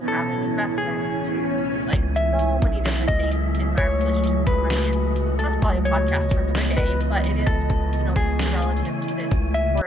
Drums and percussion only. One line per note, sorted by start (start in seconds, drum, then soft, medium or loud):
1.93 kick loud
1.93 closed hi-hat medium
2.16 closed hi-hat medium
2.39 closed hi-hat medium
2.62 kick loud
2.62 closed hi-hat medium
2.85 snare loud
2.85 closed hi-hat medium
3.08 kick loud
3.08 closed hi-hat medium
3.31 closed hi-hat medium
3.55 closed hi-hat medium
3.78 kick loud
3.78 closed hi-hat medium
4.01 closed hi-hat medium
4.24 closed hi-hat medium
4.47 kick loud
4.47 closed hi-hat medium
4.70 snare loud
4.70 closed hi-hat medium
4.93 closed hi-hat medium
5.16 closed hi-hat medium
5.39 closed hi-hat medium
5.62 kick loud
5.62 closed hi-hat medium
5.85 closed hi-hat medium
6.08 closed hi-hat medium
6.31 kick loud
6.31 closed hi-hat medium
6.55 snare loud
6.55 closed hi-hat medium
6.78 kick loud
6.78 closed hi-hat medium
7.01 closed hi-hat medium
7.24 closed hi-hat medium
7.47 kick loud
7.47 closed hi-hat medium
7.70 kick medium
7.70 closed hi-hat medium
7.93 closed hi-hat medium
8.16 kick loud
8.16 open hi-hat medium
8.39 snare loud
8.39 closed hi-hat medium
8.62 closed hi-hat medium
8.85 closed hi-hat medium
9.08 closed hi-hat medium
9.20 closed hi-hat medium
9.31 kick loud
9.31 closed hi-hat medium
9.55 closed hi-hat medium
9.78 closed hi-hat medium